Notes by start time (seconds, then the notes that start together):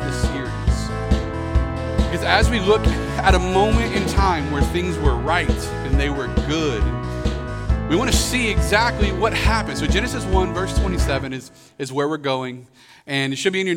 Already playing: B2 F#3 B3 D#4 F#4 B4
0.01 B1 C#4 F#5, open hi-hat, tambourine
0.12 B3 D#4 F#4
0.22 E4 F#5, kick, snare, closed hi-hat, tambourine
0.33 B3 D#4 F#4
0.45 G#1 D#4 A5, open hi-hat, tambourine
0.67 A1 A2 E3 A3 C4 E4 A4 C5, kick, closed hi-hat, tambourine
0.89 A1 E3 A3 C4 E4, open hi-hat, tambourine
1.11 C4, kick, snare, closed hi-hat, tambourine
1.21 A3 C4 E4
1.33 E1 E4, open hi-hat
1.54 A2 E3 A3 C4 E4, kick, closed hi-hat, tambourine
1.76 C4, open hi-hat, tambourine
1.87 A3 C4 E4
1.98 E4, kick, snare, closed hi-hat, tambourine
2.10 A3 C4 E4
2.20 C4, open hi-hat, tambourine
2.42 A1 A2 E3 A3 C#4 E4 A4 C#5, kick, closed hi-hat, tambourine
2.63 E3 A3 C#4 E4, open hi-hat, tambourine
2.75 A1
2.86 C#4, kick, snare, closed hi-hat, tambourine
2.96 A3 C#4 E4
3.07 C#2 E4, open hi-hat, tambourine
3.29 B1 B2 F#3 B3 C#4 F#4 B4 C#5, kick, closed hi-hat, tambourine
3.50 B1 C#4, open hi-hat, tambourine
3.62 B3 C#4 F#4
3.72 F#4, kick, snare, tambourine
3.83 B3 C#4 F#4, snare
3.95 D#2 C#4, snare, tambourine
4.06 snare
4.16 E2 E3 G#3 B3 E4 G#4 B4, kick, crash
4.39 E2 B3, open hi-hat
4.50 E3 G#3 B3 G#4
4.61 G#4, kick, snare, closed hi-hat
4.83 G#3, open hi-hat
4.93 E3 G#3 B3 G#4
5.05 B1 F#4, kick, closed hi-hat
5.15 E3 G#3 B3 G#4
5.27 G#1 B3, open hi-hat
5.49 E1 G#3, kick, snare, closed hi-hat
5.59 E3 G#3 B3 G#4
5.70 A1 B3, open hi-hat
5.92 B1 B2 F#3 B3 D#4 F#4 B4, kick, closed hi-hat
6.15 D#4, open hi-hat
6.25 B1 B3 D#4 F#4
6.37 C#2 E4, kick, snare, closed hi-hat
6.48 F#4
6.59 B1 B3, open hi-hat
6.69 B3 D#4 F#4
6.81 B2 F#4, kick, closed hi-hat
6.91 B3 D#4 F#4
7.03 B1 D#4, open hi-hat
7.25 C#2 B3, kick, snare, closed hi-hat
7.36 B3 D#4 F#4
7.47 G#1 D#4, open hi-hat
7.69 A1 A2 E3 A3 C4 E4 A4 C5, kick, closed hi-hat
7.91 A1 C4, open hi-hat
8.02 A3 C4 E4
8.13 E4, kick, snare, closed hi-hat
8.35 A3, open hi-hat
8.45 A3 C4 E4
8.57 E2 E4, kick, closed hi-hat
8.68 A3 C4 E4
8.78 C2 C4, open hi-hat
9.01 B1 A3, kick, snare, closed hi-hat
9.11 A3 C4 E4
9.23 G#1 C4, open hi-hat
9.44 A1 A2 E3 A3 C#4 E4 A4 C#5, kick, closed hi-hat
9.67 C#4, open hi-hat
9.77 A1 A3 C#4 E4
9.89 B1 E4, kick, snare, closed hi-hat
10.11 A1 A3, open hi-hat
10.21 A3 C#4 E4
10.32 A2 E4, kick, closed hi-hat
10.43 A3 C#4 E4
10.55 A1 C#4, open hi-hat
10.76 B1 A3, kick, snare
10.87 A3 C#4 E4, high tom
10.97 E1 E2 B2 E3 G#3 B3 E4 G#4 B4, kick, crash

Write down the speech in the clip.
this series. Because as we look at a moment in time where things were right and they were good, and we want to see exactly what happened. So, Genesis 1, verse 27 is, is where we're going. And it should be in your